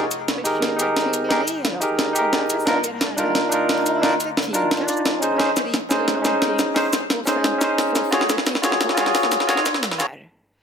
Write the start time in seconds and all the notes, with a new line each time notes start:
Already playing: F1
0.11 closed hi-hat, shaker
0.28 snare, closed hi-hat
0.44 D#4 G4 G#4 A#4, closed hi-hat, shaker
0.54 G#1
0.62 snare, closed hi-hat
0.76 G1 D#4 G4 G#4, closed hi-hat, shaker
0.82 A#4
0.96 snare, closed hi-hat
1.13 closed hi-hat, shaker
1.29 D#4 G4 G#4 A#4, snare, closed hi-hat
1.48 closed hi-hat, shaker
1.65 snare, closed hi-hat
1.80 D#4 G4 G#4 A#4, closed hi-hat, shaker
1.90 G#1
1.99 snare, closed hi-hat
2.13 D#1 D#4 G4 G#4, closed hi-hat, shaker
2.19 A#4
2.33 snare, closed hi-hat
2.50 F1, closed hi-hat, shaker
2.65 C2 D4 D#4 F4 A#4, snare, closed hi-hat
2.84 closed hi-hat, shaker
3.01 snare, closed hi-hat
3.17 D4 D#4 F4 A#4, closed hi-hat, shaker
3.27 D#2
3.35 snare, closed hi-hat
3.49 D2 D4 D#4 F4, closed hi-hat, shaker
3.55 A#4
3.69 snare, closed hi-hat
3.86 closed hi-hat, shaker
4.02 D4 D#4 F4 A#4, snare, closed hi-hat
4.20 closed hi-hat, shaker
4.37 snare, closed hi-hat
4.53 D4 D#4 F4 A#4, closed hi-hat, shaker
4.63 D#2
4.71 snare, closed hi-hat
4.87 D4 D#4 F4 D5, closed hi-hat, shaker
4.97 shaker
5.05 C2, snare, closed hi-hat
5.21 A#1 C#4 D#4 G#4 C5, closed hi-hat, shaker
5.38 A#1 C#4 D#4 G#4 C5, snare, closed hi-hat
5.57 snare, closed hi-hat, shaker
5.74 snare, closed hi-hat
5.89 C#4 D#4 G#4 C5, snare, closed hi-hat, shaker
5.99 C#2
6.08 snare, closed hi-hat
6.22 C2 C#4 D#4 G#4, snare, closed hi-hat, shaker
6.28 C5
6.42 snare, closed hi-hat
6.59 snare, closed hi-hat, shaker
6.74 C#4 D#4 G#4 C5, snare, closed hi-hat
6.93 snare, closed hi-hat, shaker
7.10 snare, closed hi-hat
7.26 C#4 D#4 G#4 C5, snare, closed hi-hat, shaker
7.36 C#2
7.44 snare, closed hi-hat
7.58 G#1 C#4 D#4 G#4, snare, closed hi-hat, shaker
7.64 C5
7.78 snare, closed hi-hat
7.95 A#1, snare, closed hi-hat, shaker
8.11 D#1 F4 F#4 G#4 C#5, snare, closed hi-hat
8.21 snare
8.30 snare, closed hi-hat, shaker
8.38 snare
8.47 snare, closed hi-hat
8.55 snare
8.62 F4 F#4 G#4 C#5, snare, closed hi-hat, shaker
8.72 F#1, snare
8.81 snare, closed hi-hat
8.89 snare
8.95 F1 F4 F#4 G#4, snare, closed hi-hat, shaker
9.00 C#5
9.06 snare
9.15 snare, closed hi-hat
9.23 snare
9.32 snare, closed hi-hat, shaker
9.40 snare
9.47 F4 F#4 G#4 C#5, snare, closed hi-hat
9.57 snare
9.66 snare, closed hi-hat, shaker
9.74 snare
9.83 snare, closed hi-hat
9.91 snare
9.98 F4 F#4 G#4 C#5, snare, closed hi-hat, shaker